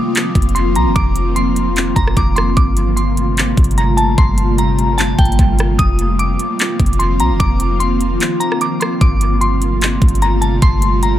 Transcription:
Already playing: ambient pad D#3 F3 A#3 C4 F4, synth bell D6
0.15 clap, closed hi-hat
0.35 808-style bass F1, kick, closed hi-hat
0.42 closed hi-hat
0.49 closed hi-hat
0.55 synth bell C6, closed hi-hat
0.75 808-style bass C2, synth bell A#5, closed hi-hat
0.86 808-style bass F1
0.96 808-style bass F1, synth bell D6, kick, closed hi-hat
1.16 closed hi-hat
1.36 synth bell C6, closed hi-hat
1.56 closed hi-hat
1.76 clap, closed hi-hat
1.96 808-style bass F1, synth bell A#5, kick, closed hi-hat
2.07 cross-stick
2.17 808-style bass F1, synth bell D6, kick, closed hi-hat
2.36 synth bell C6, cross-stick, closed hi-hat
2.57 808-style bass G1, ambient pad C3 G3 A3, synth bell D6, kick, closed hi-hat
2.77 closed hi-hat
2.96 synth bell C6, closed hi-hat
3.17 closed hi-hat
3.37 clap, closed hi-hat
3.57 808-style bass G1, kick, closed hi-hat
3.64 closed hi-hat
3.71 closed hi-hat
3.78 synth bell A#5, closed hi-hat
3.97 synth bell A5, closed hi-hat
4.18 808-style bass G1, synth bell C6, kick, closed hi-hat
4.38 closed hi-hat
4.58 synth bell A#5, closed hi-hat
4.79 closed hi-hat
4.98 synth bell A5, clap, closed hi-hat
5.19 808-style bass G1, synth bell G5, kick, closed hi-hat
5.25 closed hi-hat
5.32 closed hi-hat
5.39 808-style bass G1, kick, closed hi-hat
5.59 cross-stick, closed hi-hat
5.79 808-style bass F1, ambient pad D#3 F3 A#3 C4 F4, synth bell D#6, kick, closed hi-hat
5.99 closed hi-hat
6.19 synth bell D6, closed hi-hat
6.39 closed hi-hat
6.59 clap, closed hi-hat
6.80 808-style bass F1, kick, closed hi-hat
6.86 closed hi-hat
6.93 closed hi-hat
6.99 synth bell C6, closed hi-hat
7.20 808-style bass C2, synth bell A#5, closed hi-hat
7.30 808-style bass F1
7.40 808-style bass F1, synth bell D6, kick, closed hi-hat
7.60 closed hi-hat
7.80 synth bell C6, closed hi-hat
8.01 closed hi-hat
8.20 clap, closed hi-hat
8.40 synth bell A#5, closed hi-hat
8.52 cross-stick
8.61 synth bell D6, closed hi-hat
8.80 synth bell C6, cross-stick, closed hi-hat
9.01 808-style bass G1, ambient pad C3 G3 A3 A#3 F4, synth bell D6, kick, closed hi-hat
9.21 closed hi-hat
9.41 synth bell C6, closed hi-hat
9.62 closed hi-hat
9.81 clap, closed hi-hat
10.02 808-style bass G1, kick, closed hi-hat
10.08 closed hi-hat
10.15 closed hi-hat
10.22 synth bell A#5, closed hi-hat
10.41 synth bell A5, closed hi-hat
10.62 808-style bass G1, synth bell C6, kick, closed hi-hat
10.82 closed hi-hat
11.03 synth bell A#5, closed hi-hat

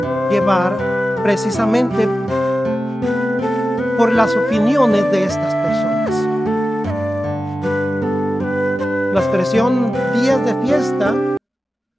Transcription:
0.03 nylon-string guitar C3, shakuhachi C5
0.41 nylon-string guitar G3
0.79 nylon-string guitar C3, shakuhachi B4
1.17 nylon-string guitar G3, shakuhachi A4
1.54 nylon-string guitar C3, shakuhachi E4
1.91 nylon-string guitar G3, shakuhachi G4
2.28 nylon-string guitar C3, shakuhachi C5
2.65 nylon-string guitar A3
3.02 nylon-string guitar B3, shakuhachi B4
3.39 nylon-string guitar C4, shakuhachi A4
3.77 nylon-string guitar B3, shakuhachi B4
4.15 nylon-string guitar E4
4.53 nylon-string guitar D3, shakuhachi D5
4.91 nylon-string guitar B3
5.29 nylon-string guitar D3, shakuhachi E5
5.68 nylon-string guitar A3
6.07 nylon-string guitar D3, shakuhachi F#4
6.46 nylon-string guitar A3, shakuhachi A4
6.84 nylon-string guitar G2, shakuhachi E5
6.90 shakuhachi D5
7.24 nylon-string guitar D3
7.63 nylon-string guitar G3, shakuhachi B4
8.02 nylon-string guitar B3, shakuhachi A4
8.40 nylon-string guitar G3, shakuhachi B4 C5
8.79 nylon-string guitar D4, shakuhachi C5
8.84 shakuhachi B4
9.16 nylon-string guitar C3, shakuhachi C5
9.55 nylon-string guitar G3
9.93 nylon-string guitar C4, shakuhachi B4
10.31 nylon-string guitar D4, shakuhachi A4
10.68 nylon-string guitar C4, shakuhachi F#4
11.05 nylon-string guitar D4, shakuhachi A4
11.09 shakuhachi G4

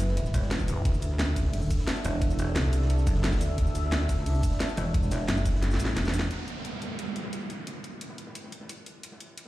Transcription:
Already playing: wobble bass F#1, analog synth pad E4 B4 E5
0.00 open hi-hat, ride, shaker
0.09 snare
0.17 closed hi-hat, ride
0.26 snare, shaker
0.34 wobble bass E1, kick, closed hi-hat, ride, shaker
0.43 snare
0.51 snare, closed hi-hat, ride
0.60 kick, shaker
0.68 open hi-hat, ride, shaker
0.85 wobble bass D2, analog synth pad D4 A4 E5, kick, closed hi-hat, ride
0.94 snare, shaker
1.02 closed hi-hat, ride, shaker
1.19 snare, closed hi-hat, ride
1.28 snare
1.36 kick, open hi-hat, ride, shaker
1.45 snare
1.53 closed hi-hat, open hi-hat
1.62 shaker
1.70 kick, closed hi-hat, ride, shaker
1.79 snare
1.87 snare, closed hi-hat, ride
1.96 shaker
2.05 wobble bass E1, open hi-hat, ride, shaker
2.21 kick, closed hi-hat, ride
2.30 snare, shaker
2.39 closed hi-hat, ride, shaker
2.55 wobble bass C2, snare, closed hi-hat, ride
2.65 snare
2.73 open hi-hat, ride, shaker
2.82 snare
2.90 closed hi-hat, ride
2.98 snare, shaker
3.06 wobble bass F#1, kick, closed hi-hat, ride, shaker
3.15 snare
3.24 snare, closed hi-hat, ride
3.32 kick, snare, ride, shaker
3.36 snare, ride
3.40 wobble bass D2, open hi-hat, ride, shaker
3.58 wobble bass D2, kick, closed hi-hat, ride
3.67 snare, shaker
3.75 closed hi-hat, ride, shaker
3.92 snare, closed hi-hat, ride
4.01 snare
4.09 kick, open hi-hat, ride, shaker
4.17 wobble bass C#2, snare
4.26 closed hi-hat, open hi-hat
4.35 shaker
4.43 kick, closed hi-hat, ride, shaker
4.51 snare
4.60 snare, closed hi-hat, ride
4.69 shaker
4.77 wobble bass E1, open hi-hat, ride, shaker
4.94 kick, closed hi-hat, ride
5.03 snare, shaker
5.11 snare, closed hi-hat, ride, shaker
5.21 snare
5.28 wobble bass F#1, snare, closed hi-hat, ride
5.37 snare, shaker
5.45 kick, open hi-hat, ride, shaker
5.55 snare
5.62 snare, closed hi-hat, ride
5.71 snare, shaker
5.74 snare
5.79 wobble bass A1, closed hi-hat, ride, shaker
5.85 snare
5.89 snare
5.96 wobble bass E1, snare, closed hi-hat, ride
6.05 snare, ride, shaker
6.13 snare, open hi-hat, ride, shaker
6.19 snare, ride
6.31 analog synth pad E4 B4 F#5, closed hi-hat, ride, downlifter
6.39 snare
6.48 closed hi-hat, ride
6.65 closed hi-hat, ride
6.74 snare
6.82 open hi-hat, ride
6.90 snare
6.99 closed hi-hat, open hi-hat
7.15 closed hi-hat, ride
7.24 snare
7.33 closed hi-hat, ride
7.50 open hi-hat, ride
7.67 closed hi-hat, ride
7.76 snare
7.84 closed hi-hat, ride
8.01 closed hi-hat, ride
8.09 snare
8.18 open hi-hat, ride
8.27 snare
8.35 closed hi-hat, ride
8.44 snare
8.52 closed hi-hat, ride
8.61 snare
8.69 closed hi-hat, ride
8.86 open hi-hat, ride
9.03 analog synth pad G5, closed hi-hat, ride
9.12 snare
9.20 closed hi-hat, ride
9.38 closed hi-hat, ride

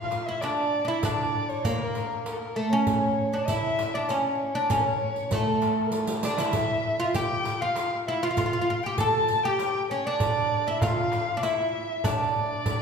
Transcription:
Already playing: oud F4, violin F5
0.11 riq, darbuka tek
0.27 oud E4, violin E5
0.41 oud D4, violin D5, riq, darbuka tek
0.85 oud D4 E4, violin E5
1.03 oud D4, violin D5, riq, darbuka dum
1.49 violin C#5, riq
1.65 oud A#3, violin A#4, riq, darbuka dum
1.95 riq, darbuka tek
2.26 violin A#4, riq, darbuka tek
2.32 violin A4
2.39 violin A#4
2.55 oud A3, violin A4
2.70 oud C#4, violin C#5
2.87 riq, darbuka dum
3.33 oud D4, riq
3.47 oud E4, violin E5, riq, darbuka dum
3.79 riq, darbuka tek
3.94 oud D4, violin D5
4.09 oud C#4, violin C#5, riq, darbuka tek
4.55 oud D4, violin D5
4.70 oud C#4, violin C#5, riq, darbuka dum
4.78 violin A#4
4.84 violin C#5
5.16 riq, darbuka ka
5.31 oud A3, violin A4, riq, darbuka dum
5.62 riq, darbuka tek
5.86 violin A#4
5.92 violin A4, riq, darbuka tek
6.00 darbuka ka
6.07 violin G4, riq, darbuka tek
6.15 violin A4, darbuka ka
6.23 oud D4, violin D5, riq, darbuka tek
6.30 darbuka ka
6.38 oud E4, violin E5, riq, darbuka tek
6.46 darbuka ka
6.53 riq, darbuka dum
6.99 oud F4, riq
7.14 oud G4, violin G5, riq, darbuka dum
7.45 riq, darbuka tek
7.61 oud F4, violin F5
7.76 riq, darbuka tek
8.07 oud E4, violin E5
8.22 oud F4, violin F5
8.31 oud F4
8.37 oud F4, riq, darbuka dum
8.46 oud F4
8.53 oud F4
8.62 oud F4
8.70 oud F4
8.83 oud G4, violin G5, riq
8.98 oud A4, violin A5, riq, darbuka dum
9.28 riq
9.43 oud G4, violin G5
9.59 riq, darbuka tek
9.90 oud C#4, violin C#5
10.06 oud D4, violin D5
10.20 riq, darbuka dum
10.67 oud E4, violin E5, riq
10.82 oud F4, violin F5, riq, darbuka dum
11.12 riq, darbuka tek
11.37 oud D4
11.43 oud E4, violin E5, riq, darbuka tek
12.04 oud D4, violin D5, riq, darbuka dum
12.13 violin C#5
12.19 violin D5
12.35 darbuka ka
12.66 riq, darbuka dum

